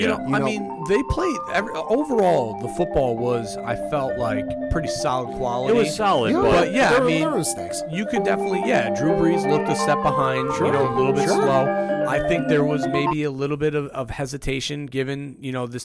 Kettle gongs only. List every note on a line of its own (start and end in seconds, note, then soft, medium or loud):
0.00 0.53 C3 medium
0.05 1.58 C4 soft
0.10 3.17 C2 medium
0.57 0.65 D4 soft
1.61 1.69 D4 soft
2.14 3.66 G4 medium
2.66 2.74 D4 soft
3.17 4.70 C3 medium
3.70 3.78 D4 soft
4.23 5.72 C4 soft
4.75 4.83 D4 soft
5.25 6.70 C3 medium
5.76 5.84 D4 soft
6.25 7.66 C4 soft
6.73 6.81 D4 soft
7.22 8.59 C3 soft
7.70 7.78 D4 soft
8.17 9.52 G4 soft
8.21 10.94 C2 medium
8.64 8.72 D4 soft
9.57 9.65 D4 soft
10.04 11.39 C5 medium
10.50 10.58 D4 soft
10.97 12.32 D3 medium
11.43 11.51 D4 soft
11.89 12.35 D4 medium
12.36 12.44 D4 soft
12.83 13.13 C3 medium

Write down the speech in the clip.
You know, You I mean, they played every, overall. The football was, I felt like, pretty solid quality. It was solid, Yeah, but But yeah, there, I were- mean, there were mistakes. You could definitely, yeah. Drew Brees looked a step behind, you know, a little bit sure. slow. I think there was maybe a little bit of, of hesitation given, you know, this